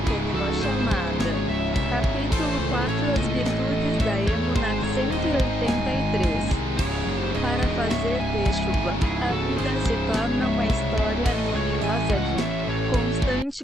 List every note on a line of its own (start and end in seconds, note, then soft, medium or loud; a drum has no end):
0.04 0.33 C#1 loud
0.04 0.89 C#2 medium
0.04 0.90 G#2 loud
0.04 0.12 E4 medium
0.04 0.15 G#4 loud
0.04 kick loud
0.04 china medium
0.08 0.90 C#3 medium
0.08 0.90 G#3 loud
0.08 0.90 E4 loud
0.33 0.61 C#1 loud
0.33 0.61 F#4 medium
0.33 0.64 A4 medium
0.61 0.90 G#1 medium
0.61 1.16 G#4 medium
0.61 1.14 C5 loud
0.61 china medium
0.90 1.18 C#1 loud
0.90 1.72 C#2 medium
0.90 1.73 G#2 medium
0.90 1.74 C#3 loud
0.90 1.74 G#3 medium
0.90 1.73 E4 medium
0.90 kick medium
1.19 1.46 G#1 loud
1.19 1.45 G#4 medium
1.19 1.46 C#5 loud
1.19 snare loud
1.19 china medium
1.48 1.74 C#1 medium
1.48 1.75 C#5 medium
1.48 1.73 E5 loud
1.73 2.02 C2 medium
1.73 2.29 C#2 loud
1.73 2.29 G#2 medium
1.73 2.30 C#3 medium
1.73 2.30 G#3 medium
1.73 2.30 E4 medium
1.73 2.14 E5 loud
1.73 kick loud
1.73 china medium
1.80 2.17 C#5 medium
2.03 2.31 G#1 loud
2.03 2.30 C#2 medium
2.03 2.30 G#2 medium
2.03 2.29 C#3 loud
2.03 kick loud
2.29 2.58 A1 loud
2.29 3.13 A2 loud
2.29 3.13 E3 medium
2.29 3.13 A3 loud
2.29 3.14 C#4 loud
2.29 3.14 E4 loud
2.29 2.83 A4 medium
2.29 3.13 A4 loud
2.29 2.84 C5 loud
2.29 kick loud
2.29 crash loud
2.29 china medium
2.59 2.86 C#2 loud
2.87 3.14 A1 medium
2.87 3.13 A4 medium
2.87 3.14 C#5 loud
2.87 china medium
3.14 3.40 C#2 loud
3.14 3.96 A2 medium
3.14 3.97 E3 medium
3.14 3.98 A3 medium
3.14 3.98 C#4 medium
3.14 3.97 E4 medium
3.14 3.97 A4 medium
3.14 3.95 A4 medium
3.14 3.96 D#5 loud
3.14 kick loud
3.41 3.69 A1 loud
3.45 snare loud
3.45 china medium
3.70 3.97 A1 loud
3.98 4.26 A1 medium
3.98 4.53 A2 medium
3.98 4.53 E3 medium
3.98 4.53 A3 medium
3.98 4.53 C#4 loud
3.98 4.54 E4 medium
3.98 4.54 A4 medium
3.98 4.07 C#5 medium
3.98 4.09 E5 loud
3.98 kick loud
3.98 china medium
4.27 4.54 E2 medium
4.27 4.54 A2 medium
4.27 4.54 E3 medium
4.27 4.53 A3 loud
4.27 4.53 A4 medium
4.27 4.53 C#5 medium
4.27 kick medium
4.53 4.82 G#1 loud
4.53 5.36 G#2 loud
4.53 5.37 D#3 loud
4.53 5.39 G#3 loud
4.53 5.37 C4 loud
4.53 5.38 D#4 medium
4.53 4.81 G#4 medium
4.53 5.38 G#4 loud
4.53 4.83 C5 medium
4.53 kick loud
4.53 china medium
4.82 5.09 G#1 loud
4.82 5.09 A4 medium
4.82 5.11 C#5 medium
5.10 5.37 D#1 loud
5.10 5.63 C5 medium
5.10 5.63 D#5 loud
5.10 china medium
5.38 5.66 G#1 loud
5.38 6.21 G#2 medium
5.38 6.22 D#3 medium
5.38 6.24 G#3 medium
5.38 6.21 C4 medium
5.38 6.21 D#4 medium
5.38 6.25 G#4 medium
5.38 kick loud
5.67 5.94 D#1 loud
5.67 6.47 D#5 medium
5.67 6.47 G#5 medium
5.67 snare loud
5.67 china medium
5.94 6.21 G#1 loud
6.22 6.50 F#1 medium
6.22 6.77 G#2 medium
6.22 6.78 D#3 medium
6.22 6.81 G#3 medium
6.22 6.78 C4 medium
6.22 6.78 D#4 medium
6.22 6.82 G#4 medium
6.22 kick loud
6.22 china medium
6.51 6.78 C2 loud
6.51 6.78 G#2 medium
6.51 6.78 D#3 medium
6.51 6.81 G#3 loud
6.51 kick medium
6.77 7.05 C#1 loud
6.77 7.65 C#2 loud
6.77 7.61 G#2 loud
6.77 7.64 C#3 medium
6.77 7.17 G#4 medium
6.77 7.19 C#5 loud
6.77 kick loud
6.77 china medium
6.77 crash loud
6.82 7.63 G#3 loud
6.82 7.62 E4 loud
7.05 7.33 F#1 loud
7.17 7.31 G4 medium
7.17 7.36 C5 loud
7.34 7.62 C#1 medium
7.34 7.86 G#4 medium
7.34 7.89 D#5 loud
7.34 china medium
7.62 7.90 E1 medium
7.62 8.45 C#2 medium
7.62 8.46 G#2 medium
7.62 8.46 C#3 medium
7.62 8.45 G#3 loud
7.62 8.49 E4 medium
7.62 kick loud
7.89 8.18 C#1 loud
7.89 8.16 C#5 medium
7.89 8.19 E5 loud
7.89 snare loud
7.89 china medium
8.17 8.45 C#1 medium
8.17 8.44 E5 medium
8.17 8.48 G#5 loud
8.45 8.73 C#1 loud
8.45 9.01 C#2 medium
8.45 9.01 G#2 medium
8.45 9.01 C#3 loud
8.45 9.02 G#3 medium
8.45 8.85 E5 loud
8.45 kick loud
8.45 china medium
8.49 9.04 E4 loud
8.49 8.87 G#5 loud
8.73 9.01 G#1 medium
8.73 8.99 C#2 medium
8.73 9.00 G#2 medium
8.73 9.00 C#3 loud
8.73 kick medium
9.01 9.29 C#1 loud
9.01 9.84 C#2 loud
9.01 9.85 G#2 medium
9.01 9.85 C#3 loud
9.01 9.84 G#3 loud
9.01 9.28 E4 medium
9.01 9.85 E4 loud
9.01 9.30 G#4 loud
9.01 kick loud
9.01 china medium
9.30 9.58 C#1 loud
9.30 9.57 F#4 medium
9.30 9.56 A4 loud
9.57 9.85 G#1 loud
9.57 10.10 G#4 medium
9.57 10.16 C5 loud
9.57 china medium
9.85 10.13 C#1 loud
9.85 10.67 C#2 medium
9.85 10.68 G#2 medium
9.85 10.69 C#3 medium
9.85 10.68 G#3 medium
9.85 10.68 E4 medium
9.85 kick loud
10.13 10.41 G#1 loud
10.13 10.40 G#4 medium
10.13 10.43 C#5 loud
10.13 snare loud
10.13 china medium
10.41 10.69 C#1 medium
10.41 10.68 C#5 medium
10.41 10.69 E5 loud
10.68 10.97 C2 loud
10.68 11.24 C#2 medium
10.68 11.24 G#2 medium
10.68 11.24 C#3 loud
10.68 11.24 G#3 medium
10.68 11.25 E4 medium
10.68 11.09 C#5 loud
10.68 11.10 E5 loud
10.68 kick loud
10.68 china medium
10.97 11.25 C#1 medium
10.97 11.23 C#2 medium
10.97 11.25 G#2 medium
10.97 11.24 C#3 loud
10.97 kick medium
11.24 11.53 A1 loud
11.24 12.08 A2 loud
11.24 12.08 E3 loud
11.24 12.09 A3 loud
11.24 12.09 C#4 loud
11.24 12.09 E4 loud
11.24 11.51 A4 medium
11.24 12.08 A4 loud
11.24 11.52 D#5 loud
11.24 kick loud
11.24 china medium
11.24 crash loud
11.54 11.81 C#2 loud
11.54 11.80 A4 medium
11.54 11.81 C#5 medium
11.81 12.09 A1 medium
11.81 12.07 E5 medium
11.81 12.12 G#5 loud
11.81 china medium
12.10 12.37 C#2 medium
12.10 12.92 A2 medium
12.10 12.93 E3 medium
12.10 12.93 A3 medium
12.10 12.93 C#4 medium
12.10 12.92 E4 loud
12.10 12.92 A4 medium
12.10 12.35 D#5 medium
12.10 12.38 F#5 loud
12.10 kick medium
12.36 12.65 A1 loud
12.36 12.63 C#5 medium
12.36 snare loud
12.36 china medium
12.41 12.65 E5 loud
12.63 12.93 A1 loud
12.63 13.17 A4 medium
12.69 13.20 C#5 medium
12.94 13.21 A1 medium
12.94 13.42 A2 medium
12.94 13.42 E3 medium
12.94 13.42 A3 medium
12.94 13.42 C#4 medium
12.94 13.42 E4 medium
12.94 13.42 A4 loud
12.94 kick medium
12.94 china medium
13.20 13.42 G1 loud
13.20 13.42 A2 medium
13.20 13.42 E3 medium
13.20 13.42 A3 loud
13.20 kick medium